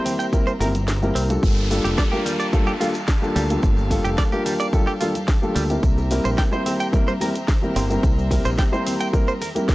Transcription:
Already playing: grand piano G3 A#3 C4 E4 C5, violin section G4 C5 E5 A#5
0.05 clean electric guitar C4, open hi-hat, low conga, shaker
0.19 clean electric guitar G5, closed hi-hat, tambourine, shaker
0.33 grand piano G3 A#3 C4 E4 A#4, kick, closed hi-hat, tambourine, high bongo, high conga, shaker
0.47 clean electric guitar C5, tambourine, shaker
0.60 fingered electric bass G1, grand piano G3 A#3 C4 E4 A#4, clean electric guitar A#4, open hi-hat, high bongo, low conga, shaker
0.75 closed hi-hat, tambourine, high conga, shaker
0.88 snare, closed hi-hat, tambourine, shaker
1.02 grand piano G3 A#3 C4 E4 A#4, tambourine, high bongo, low conga, shaker
1.15 fingered electric bass C2, clean electric guitar C4, open hi-hat, shaker
1.29 grand piano G3 A#3 D4 F4 A4, closed hi-hat, tambourine, high bongo, shaker
1.43 fingered electric bass G1, violin section A#3 G4 F5 A5, kick, closed hi-hat, tambourine, downlifter, shaker
1.57 tambourine, high bongo, shaker
1.70 grand piano G3 A#3 D4 F4 A4, open hi-hat, shaker
1.84 fingered electric bass F1, clean electric guitar G4, closed hi-hat, tambourine, high bongo, shaker
1.98 clean electric guitar D5, kick, snare, closed hi-hat, tambourine, shaker
2.12 grand piano G3 A#3 D4 F4 A#4, clean electric guitar G4, tambourine, shaker
2.25 clean electric guitar G3, open hi-hat, high bongo, low conga, shaker
2.40 clean electric guitar D5, closed hi-hat, tambourine, shaker
2.53 grand piano G3 A#3 D4 F4 A4, kick, closed hi-hat, tambourine, high bongo, high conga, shaker
2.66 clean electric guitar G4, tambourine, high conga, shaker
2.80 grand piano G3 A#3 D4 F4 A4, clean electric guitar F4, open hi-hat, low conga, shaker
2.94 closed hi-hat, tambourine, high bongo, shaker
3.08 kick, snare, closed hi-hat, tambourine, shaker
3.22 grand piano G3 A#3 D4 F4 A4, tambourine, high bongo, low conga, shaker
3.36 fingered electric bass D2, clean electric guitar G3, open hi-hat, high conga, shaker
3.50 grand piano G3 A#3 D4 F4 A4, closed hi-hat, tambourine, shaker
3.62 fingered electric bass G1, kick, closed hi-hat, tambourine, high bongo, shaker
3.77 tambourine, high conga, shaker
3.90 grand piano G3 A#3 D4 F4 A4, kick, open hi-hat, high bongo, shaker
4.05 fingered electric bass F1, clean electric guitar G4, closed hi-hat, tambourine, shaker
4.18 clean electric guitar D5, kick, snare, closed hi-hat, tambourine, shaker
4.32 grand piano G3 A#3 D4 F4 A#4, clean electric guitar G4, tambourine, high bongo, shaker
4.46 clean electric guitar G3, open hi-hat, low conga, shaker
4.60 clean electric guitar D5, closed hi-hat, tambourine, high bongo, shaker
4.73 grand piano G3 A#3 D4 F4 A4, kick, closed hi-hat, tambourine, high conga, shaker
4.87 clean electric guitar G4, tambourine, shaker
5.00 grand piano G3 A#3 D4 F4 A4, clean electric guitar F4, open hi-hat, high bongo, low conga, shaker
5.15 closed hi-hat, tambourine, high conga, shaker
5.28 kick, snare, closed hi-hat, tambourine, high bongo, shaker
5.42 grand piano G3 A#3 D4 F4 A4, tambourine, low conga, shaker
5.55 fingered electric bass D2, clean electric guitar G3, open hi-hat, shaker
5.70 grand piano G3 A#3 C4 E4 A#4, closed hi-hat, tambourine, high bongo, shaker
5.83 fingered electric bass C2, violin section C5 E5 A#5, kick, closed hi-hat, tambourine, shaker
5.98 tambourine, high bongo, shaker
6.11 grand piano G3 A#3 C4 E4 A#4, open hi-hat, shaker
6.25 fingered electric bass A#1, clean electric guitar C5, closed hi-hat, tambourine, shaker
6.38 clean electric guitar G5, kick, snare, closed hi-hat, tambourine, high bongo, shaker
6.52 grand piano G3 A#3 C4 E4 C5, clean electric guitar C5, tambourine, shaker
6.66 clean electric guitar C4, open hi-hat, high bongo, low conga, shaker
6.80 clean electric guitar G5, closed hi-hat, tambourine, shaker
6.93 grand piano G3 A#3 C4 E4 A#4, kick, closed hi-hat, tambourine, high conga, shaker
7.07 clean electric guitar C5, tambourine, high bongo, high conga, shaker
7.20 grand piano G3 A#3 C4 E4 A#4, clean electric guitar A#4, open hi-hat, low conga, shaker
7.34 closed hi-hat, tambourine, high bongo, shaker
7.48 kick, snare, closed hi-hat, tambourine, shaker
7.62 grand piano G3 A#3 C4 E4 A#4, tambourine, low conga, shaker
7.76 fingered electric bass G1, clean electric guitar C4, open hi-hat, high bongo, high conga, shaker
7.90 grand piano G3 A#3 C4 E4 A#4, closed hi-hat, tambourine, shaker
8.03 fingered electric bass C2, kick, closed hi-hat, tambourine, high bongo, shaker
8.17 tambourine, high conga, shaker
8.30 grand piano G3 A#3 C4 E4 A#4, kick, open hi-hat, shaker
8.44 fingered electric bass A#1, clean electric guitar C5, closed hi-hat, tambourine, high bongo, shaker
8.58 clean electric guitar G5, kick, snare, closed hi-hat, tambourine, shaker
8.72 grand piano G3 A#3 C4 E4 C5, clean electric guitar C5, tambourine, high bongo, shaker
8.87 clean electric guitar C4, open hi-hat, low conga, shaker
9.00 clean electric guitar G5, closed hi-hat, tambourine, shaker
9.13 grand piano G3 A#3 C4 E4 A#4, kick, closed hi-hat, tambourine, high bongo, high conga, shaker
9.28 clean electric guitar C5, tambourine, shaker
9.41 clean electric guitar A#4, open hi-hat, high bongo, low conga, shaker
9.55 grand piano G3 A#3 C4 E4 A#4, closed hi-hat, tambourine, high conga, shaker
9.69 kick, snare, closed hi-hat, tambourine, shaker

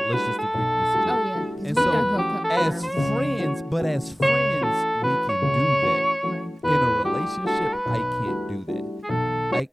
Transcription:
Already playing: soprano saxophone C#5
0.13 grand piano G3 A3 D4 E4 F#4, soprano saxophone B4
0.38 soprano saxophone A4
0.54 grand piano B1
0.94 grand piano G3 A3 D4 E4 F#4
1.35 grand piano G3 A3 D4 E4 F#4
1.76 grand piano E2 E3, soprano saxophone B4
2.15 grand piano E3 A3 C#4 F#4, soprano saxophone G4
2.44 soprano saxophone A4
2.56 grand piano E3 A3 C#4 F#4, soprano saxophone B4
2.83 soprano saxophone C#5
2.97 grand piano C#2 C#3
3.39 grand piano E3 A3 C#4 F#4
3.78 grand piano E3 A3 C#4 F#4
4.20 grand piano C#2, soprano saxophone C#5
4.61 grand piano E3 A3 C#4 F#4, soprano saxophone A4
5.01 grand piano E3 A3 C#4 F#4, soprano saxophone B4
5.29 soprano saxophone C#5
5.42 grand piano C#2 C#3
5.82 grand piano E3 A3 C#4 F#4
6.23 grand piano E3 A3 C#4 F#4
6.63 grand piano E2, soprano saxophone B4
7.04 grand piano G3 A3 D4 E4 F#4, soprano saxophone G4
7.44 grand piano G3 A3 D4 E4 F#4, soprano saxophone A4
7.73 soprano saxophone B4
7.86 grand piano B1
8.26 grand piano G3 A3 D4 E4 F#4
8.68 grand piano G3 A3 D4 E4 F#4
9.04 soprano saxophone G#4
9.09 grand piano B1, soprano saxophone A4
9.50 grand piano G3 A3 D4 E4 F#4, soprano saxophone C#5

